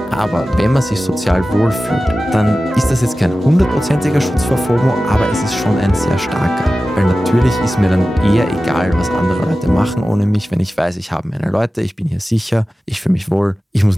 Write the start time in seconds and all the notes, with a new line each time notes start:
Already playing: D#5
0.10 B4
0.14 A1, snare
0.21 D#5
0.26 snare
0.33 B1 G3 B3 E5, snare
0.45 C5, snare
0.52 B1, kick
0.64 snare
0.70 D#3 B3 B4, snare
0.90 F#2, snare
1.09 D#3 B3, snare
1.22 A4, snare
1.30 B1, kick
1.39 B4, snare
1.48 D#3 B3, snare
1.53 D#5
1.66 B1 E5, snare
1.87 D#3 B3 F#5, snare
1.99 snare
2.06 A1 E5, kick
2.17 G5, snare
2.25 E3 C4 G5, snare
2.30 F#5
2.43 E2 E5, snare
2.63 E3 C4, snare
2.71 C5
2.76 snare
2.82 B1, kick
2.94 snare
3.02 D#3 B3, snare
3.13 snare
3.21 F#2, snare
3.40 D#3 B3, snare
3.50 snare
3.60 B1 F#4 B4 C5, kick
3.67 G4 A4 B4, snare
3.77 D#3 B3 A4, snare
3.81 F#4
3.88 G4
3.93 E4 F#4
3.98 F#2, snare
4.02 D#4
4.09 snare
4.14 F#4
4.18 D#3 B3 D#4, snare
4.23 A4
4.27 F#4 G4
4.34 B1 D#4 F#4, kick
4.46 E4 G4, snare
4.55 D#3 B3, snare
4.66 F#4 A4
4.75 G#1 F#4 B4, snare
4.88 snare
4.94 D#3 B3, snare
5.13 A1 E4 B4, kick
5.23 snare
5.31 E3 C4 F#4 A4, snare
5.43 E4 G4
5.51 B1 C4 F#4, snare
5.62 snare
5.69 E3 C4 E4 F#4 G4, snare
5.81 E4 G4
5.88 E1 E4 A4, kick
5.99 G4 B4, snare
6.09 G3 B3, snare
6.17 F#4 A4
6.27 B1 E4 G4, snare
6.37 snare
6.46 G3 B3, snare
6.57 snare
6.64 B1 B4 D#5, kick
6.78 D#5, snare
6.83 D#3 B3 B4 C5, snare
6.88 A4
6.96 G4 B4
7.02 F#2 F#4 A4
7.06 G4 B4, snare
7.14 F#4 A4, snare
7.21 D#3 B3 F#4 A4, snare
7.39 B1 B4, kick
7.45 F#4
7.53 snare
7.59 D#3 B3 A4, snare
7.64 F#4
7.70 E4 G4
7.77 F#2 F#4
7.82 D#4, snare
7.90 snare
7.96 D#3 B3 D#4 F#4, snare
8.15 A1 B4, kick
8.20 E4
8.28 snare
8.34 E3 C4 F#4 A4
8.38 snare
8.48 E4 G4
8.54 E2 C4 F#4, snare
8.65 snare
8.73 E3 C4 D#4 F#4, snare
8.90 B1 F#4 B4, kick
9.02 snare
9.10 D#3 B3, snare
9.22 snare
9.28 F#2, snare
9.41 snare
9.47 D#3 B3
9.51 snare
9.65 B1 D#3 B3 F#4 B4, kick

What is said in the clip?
Aber wenn man sich sozial wohlfühlt, dann ist das jetzt kein hundertprozentiger Schutz vor FOMO, aber es ist schon ein sehr starker. Weil natürlich ist mir dann eher egal, was andere Leute machen ohne mich, wenn ich weiß, ich habe meine Leute, ich bin hier sicher, ich fühle mich wohl, ich muss